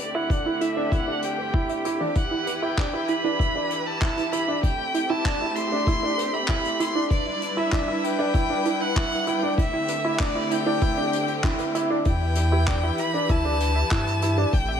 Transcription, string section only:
0.00 2.13 D3 medium
0.00 2.13 A3 medium
0.00 2.13 C4 medium
0.00 4.59 G4 medium
2.16 4.61 E3 medium
2.16 4.61 E4 medium
2.16 4.61 B4 medium
4.64 7.09 A3 medium
4.64 7.09 C4 medium
4.64 7.08 G4 medium
7.10 9.56 G3 medium
7.10 9.56 D4 medium
7.10 9.55 E4 medium
7.10 9.56 B4 medium
9.58 12.03 D3 medium
9.58 12.03 A3 medium
9.58 12.03 C4 medium
9.58 12.03 G4 medium
12.06 14.51 E3 medium
12.06 14.51 E4 medium
12.06 14.79 G4 medium
12.06 14.51 B4 medium
14.53 14.79 A3 medium
14.53 14.79 C4 medium

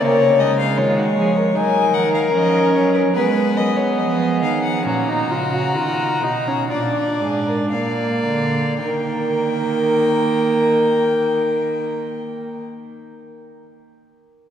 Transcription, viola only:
0.01 0.41 A#3 medium
0.39 1.54 G#3 medium
1.55 2.32 D#4 medium
2.33 3.13 C#4 medium
3.16 4.82 B3 loud
4.85 5.10 C#4 medium
5.08 5.32 D#4 medium
5.31 5.55 F4 medium
5.54 5.75 F#4 medium
5.76 6.25 F4 medium
6.24 6.49 D#4 medium
6.48 6.70 C#4 medium
6.71 7.75 D4 medium
7.73 8.81 A#3 medium
8.82 12.65 A#3 medium

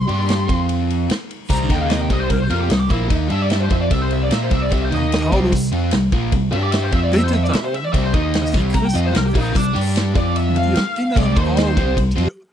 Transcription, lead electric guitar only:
0.00 0.66 C6 medium
1.50 1.69 A#5 medium
1.72 1.81 G5 medium
1.81 1.90 F5 medium
1.90 2.00 D#5 medium
2.01 2.10 G5 medium
2.11 2.20 D#5 medium
2.20 2.29 C5 medium
2.29 2.39 A#4 medium
2.40 2.50 C5 medium
2.50 2.60 A#4 medium
2.60 2.70 G4 medium
2.71 2.80 D#4 medium
2.80 2.90 G4 medium
2.91 3.10 E4 medium
3.32 3.42 E5 medium
3.42 3.51 D5 medium
3.51 3.61 E5 medium
3.60 3.70 C5 medium
3.72 3.81 E5 medium
3.81 3.92 D5 medium
3.92 4.01 E5 medium
4.02 4.11 C5 medium
4.13 4.23 E5 medium
4.23 4.32 D5 medium
4.34 4.42 E5 medium
4.43 4.52 C5 medium
4.52 4.62 E5 medium
4.62 4.72 D5 medium
4.73 4.82 E5 medium
4.85 4.93 C5 medium
4.94 5.32 D#5 medium
6.52 6.62 E5 medium
6.63 6.72 D5 medium
6.72 6.82 E5 medium
6.82 6.92 C5 medium
6.93 7.03 E5 medium
7.03 7.14 D5 medium
7.14 7.23 E5 medium
7.24 7.33 C5 loud
7.33 7.43 E5 medium
7.43 7.52 D5 medium
7.52 7.63 E5 medium
7.64 7.74 C5 medium
7.74 7.84 E5 medium
7.84 7.92 D5 medium
7.93 8.03 E5 medium
8.03 8.13 C5 medium
8.13 8.53 D#5 medium
8.74 8.85 A#5 loud
8.85 8.94 G5 medium
8.95 9.06 D#5 medium
9.06 9.15 C5 medium
9.15 9.25 A#4 medium
9.25 9.35 G4 medium
9.36 9.55 D#4 medium
9.57 9.75 D4 medium
10.16 10.35 D5 medium
10.37 10.56 E5 medium
10.58 11.15 F5 loud
11.18 11.36 D5 medium
11.38 11.57 C5 medium
11.60 11.97 C5 medium

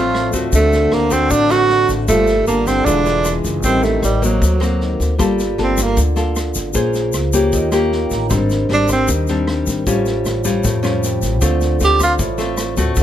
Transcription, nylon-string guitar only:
0.00 0.50 A2 soft
0.00 0.30 A3 medium
0.00 0.30 C4 medium
0.00 0.30 F4 medium
0.33 1.08 A3 medium
0.33 1.08 C4 medium
0.33 1.08 F#4 medium
0.52 1.28 D3 medium
1.10 1.47 A3 medium
1.10 1.47 C4 medium
1.10 1.47 F#4 medium
1.30 2.06 A2 soft
1.49 2.05 A3 medium
1.49 2.05 C4 medium
1.49 2.05 F#4 medium
2.08 2.84 G3 medium
2.08 2.33 A#3 medium
2.08 2.34 F4 soft
2.08 2.34 A4 medium
2.47 2.73 A#3 soft
2.47 2.74 F4 soft
2.47 2.74 A4 soft
2.86 3.62 E3 medium
2.86 3.03 G#3 soft
2.86 3.03 D4 soft
2.86 3.03 F4 medium
3.05 3.61 G#3 soft
3.05 3.61 D4 medium
3.05 3.61 F4 medium
3.64 4.40 A2 medium
3.64 4.03 G3 soft
3.64 4.03 C4 soft
3.64 4.03 D#4 medium
4.22 4.58 A#3 medium
4.22 4.58 C4 medium
4.22 4.59 F#4 medium
4.60 5.16 A#3 medium
4.60 5.16 C4 soft
4.60 5.17 F#4 medium
5.18 5.95 G3 medium
5.18 5.55 A#3 medium
5.18 5.55 F4 medium
5.18 5.56 A4 medium
5.58 6.14 A#3 medium
5.58 6.14 F4 soft
5.58 6.14 A4 medium
5.97 6.73 D3 soft
6.16 6.72 A#3 medium
6.16 6.72 F4 medium
6.16 6.72 A4 medium
6.74 7.32 A#3 medium
6.74 7.13 C#4 medium
6.74 7.13 G#4 soft
6.74 7.14 C5 medium
7.33 7.69 A#3 medium
7.33 7.69 C#4 medium
7.33 7.70 G4 medium
7.53 8.29 D#3 medium
7.72 8.27 A#3 medium
7.72 8.28 C#4 medium
7.72 8.28 G4 medium
8.30 9.06 G#2 soft
8.30 8.66 G3 medium
8.30 8.66 C4 soft
8.30 8.67 D4 medium
8.70 9.25 G3 medium
8.70 9.25 C4 medium
8.70 9.25 D4 medium
9.08 9.84 D#3 medium
9.29 9.84 G3 medium
9.29 9.84 C4 medium
9.29 9.84 D4 medium
9.87 10.62 A2 medium
9.87 10.42 G3 medium
9.87 10.42 C#4 medium
9.87 10.42 F4 medium
10.45 10.80 G3 medium
10.45 10.80 C#4 medium
10.45 10.81 F4 medium
10.64 11.40 A2 medium
10.83 11.38 G3 medium
10.83 11.38 C#4 medium
10.83 11.39 F4 medium
11.41 12.17 D3 medium
11.41 11.77 A3 soft
11.41 11.77 C4 soft
11.41 11.77 F4 medium
11.80 12.19 A3 soft
11.80 12.19 C4 soft
11.80 12.20 F4 medium
12.19 12.95 A2 medium
12.38 12.74 A3 medium
12.38 12.74 C4 medium
12.38 12.75 F4 medium
12.77 13.02 A3 medium
12.77 13.02 C4 medium
12.77 13.02 F#4 medium
12.96 13.02 D3 medium

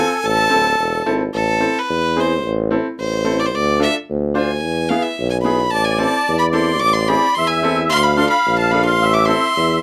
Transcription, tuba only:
0.24 0.52 A1 loud
0.52 0.77 D1 loud
0.79 1.04 E1 medium
1.07 1.31 G#1 medium
1.34 1.67 A1 loud
1.90 2.45 E2 loud
2.44 2.77 A1 loud
2.99 3.56 A1 loud
3.54 3.87 D2 loud
4.09 4.66 D2 loud
4.64 4.97 E2 loud
5.19 5.75 B1 loud
5.73 6.06 A1 loud
6.28 6.84 E2 loud
6.82 7.15 A1 loud
7.37 7.94 E2 loud
7.93 8.25 D2 loud
8.47 9.02 A#1 loud
9.01 9.34 A1 loud
9.57 9.82 E2 loud

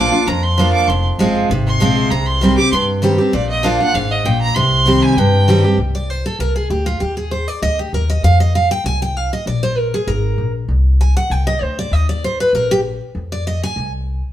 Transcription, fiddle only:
0.00 0.28 D6 loud
0.27 0.44 A#5 loud
0.42 0.72 C6 loud
0.73 0.89 D6 loud
0.87 1.04 C6 medium
1.66 2.12 C6 loud
2.10 2.28 A#5 loud
2.26 2.57 C6 loud
2.57 2.71 D6 loud
2.72 2.82 C6 medium
3.34 3.49 D5 loud
3.49 3.66 D#5 loud
3.64 3.80 F5 medium
3.81 3.96 F#5 loud
3.95 4.12 F5 loud
4.11 4.27 D#5 loud
4.25 4.41 G5 loud
4.41 4.56 A#5 loud
4.55 5.03 C6 loud
5.02 5.18 G#5 loud
5.17 5.71 G5 loud

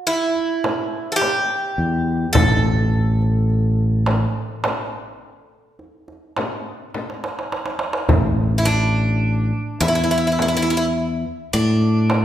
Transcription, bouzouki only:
0.07 1.12 E4 medium
1.12 1.16 A4 medium
1.16 2.32 G4 medium
2.33 6.89 A4 medium
8.58 8.66 E4 medium
8.65 9.85 D4 medium
9.80 9.87 E4 medium
9.88 9.94 E4 medium
9.95 10.02 E4 medium
10.04 10.10 E4 soft
10.11 10.16 E4 medium
10.18 10.25 E4 medium
10.27 10.31 E4 medium
10.32 10.40 E4 soft
10.42 10.47 E4 medium
10.48 10.55 E4 medium
10.57 10.61 E4 medium
10.62 10.69 E4 medium
10.70 10.76 E4 medium
10.77 10.85 E4 medium
11.53 12.24 D4 medium

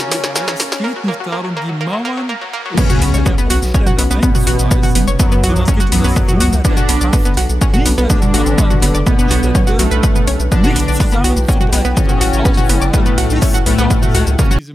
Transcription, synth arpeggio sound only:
0.11 0.19 A#3 medium
0.24 0.29 C#4 medium
0.36 0.39 A#3 loud
0.48 0.51 F#3 medium
0.60 0.68 A#3 medium
0.72 0.77 C#4 medium
0.84 0.87 A#3 loud
0.96 0.99 F#3 medium
1.08 1.11 A#3 loud
1.20 1.23 F#3 medium
1.32 1.36 A#3 loud
1.45 1.48 F#3 medium
1.57 1.60 A#3 loud
1.69 1.72 F#3 medium
1.81 1.84 A#3 loud
1.93 1.96 F#3 medium
2.05 2.08 A#3 loud
2.17 2.20 F#3 medium
2.29 2.32 A#3 loud
2.41 2.44 F#3 medium
2.53 2.57 A#3 loud
2.66 2.69 F#3 medium
2.78 2.83 B3 medium
2.90 2.95 F#4 loud
3.02 3.10 B3 medium
3.14 3.19 C#5 medium
3.26 3.31 B3 medium
3.38 3.43 B3 loud
3.50 3.55 F#4 loud
3.74 3.80 C#4 loud
3.87 3.92 F#4 loud
3.99 4.06 B3 medium
4.11 4.14 B3 loud
4.23 4.26 B3 medium
4.35 4.43 F#4 medium
4.47 4.52 F#4 loud
4.71 4.76 B3 medium
4.83 4.88 F#4 loud
4.95 5.03 B3 medium
5.08 5.13 C#5 medium
5.20 5.25 B3 medium
5.32 5.37 B3 loud
5.44 5.49 F#4 loud
5.68 5.73 C#4 loud
5.80 5.85 F#4 loud
5.92 6.00 B3 medium
6.04 6.07 B3 loud
6.16 6.19 B3 medium
6.29 6.36 F#4 medium
6.41 6.46 F#4 loud
6.65 6.70 B3 medium
6.77 6.82 F#4 loud
6.89 6.97 B3 medium
7.01 7.06 D5 medium
7.13 7.18 B3 medium
7.25 7.30 B3 loud
7.37 7.42 F#4 loud
7.61 7.67 C#4 loud
7.74 7.79 F#4 loud
7.86 7.94 B3 medium
7.98 8.01 B3 loud
8.10 8.13 B3 medium
8.22 8.30 F#4 medium
8.34 8.39 F#4 loud
8.58 8.63 B3 medium
8.70 8.76 F#4 loud
8.82 8.90 B3 medium
8.95 9.00 D5 medium
9.07 9.12 B3 medium
9.19 9.24 B3 loud
9.31 9.36 F#4 loud
9.55 9.60 C#4 loud
9.67 9.72 F#4 loud
9.79 9.87 F#3 loud
9.91 9.94 B4 loud
10.03 10.09 B4 medium
10.16 10.21 B3 medium
10.28 10.35 C#4 loud
10.52 10.57 B3 medium
10.64 10.69 F#4 loud
10.76 10.84 B3 medium
10.88 10.93 D5 medium
11.00 11.05 B3 medium
11.12 11.18 B3 loud
11.24 11.30 F#4 loud
11.48 11.54 C#4 loud
11.61 11.66 F#4 loud
11.73 11.81 B3 medium
11.85 11.88 B3 loud
11.97 12.00 B3 medium
12.09 12.17 F#4 medium
12.21 12.26 F#4 loud
12.45 12.50 B3 medium
12.57 12.63 F#4 loud
12.69 12.77 B3 medium
12.82 12.87 D5 medium
12.94 12.99 B3 medium
13.06 13.11 B3 loud
13.18 13.23 F#4 loud
13.42 13.47 C#4 loud
13.54 13.59 F#4 loud
13.66 13.74 B3 medium
13.78 13.82 B3 loud
13.90 13.94 B3 medium
14.03 14.10 F#4 medium
14.15 14.20 F#4 loud
14.39 14.44 A#3 medium
14.51 14.56 F#4 loud

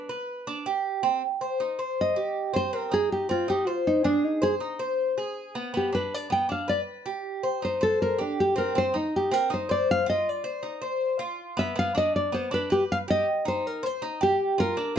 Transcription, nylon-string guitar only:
0.00 0.86 B4 medium
2.01 2.52 D#5 medium
2.56 2.75 C5 medium
2.75 2.93 A#4 medium
2.94 3.11 G#4 medium
3.12 3.30 G4 medium
3.31 3.49 F4 medium
3.50 3.67 G4 medium
3.67 3.86 F4 medium
3.87 4.04 D#4 medium
4.05 4.25 D4 medium
4.25 4.43 D#4 medium
4.43 4.54 G#4 loud
5.77 5.94 G4 medium
5.95 6.14 B4 medium
6.14 6.31 D5 medium
6.32 6.50 G5 loud
6.52 6.69 F5 medium
6.69 6.80 D5 medium
7.65 7.82 C5 medium
7.83 8.00 A4 medium
8.02 8.19 A#4 medium
8.21 8.38 D4 medium
8.40 8.57 G4 medium
8.58 8.76 A#4 medium
8.78 8.95 C5 loud
8.96 9.13 D#4 medium
9.16 9.34 G4 medium
9.34 9.51 A#4 loud
9.54 9.71 C5 medium
9.71 9.89 D5 medium
9.91 10.08 F5 loud
10.10 10.29 D#5 loud
10.29 11.40 D5 medium
11.59 11.77 E5 loud
11.79 11.96 F5 loud
11.97 12.15 D#5 loud
12.16 12.33 D5 medium
12.34 12.52 C5 medium
12.54 12.71 B4 medium
12.72 12.83 G4 medium
12.92 12.97 F5 loud
13.10 13.48 D#5 loud
13.48 13.67 C5 medium
13.67 13.86 A#4 medium
13.86 14.23 C5 loud
14.23 14.61 G4 medium
14.60 14.96 A#4 loud

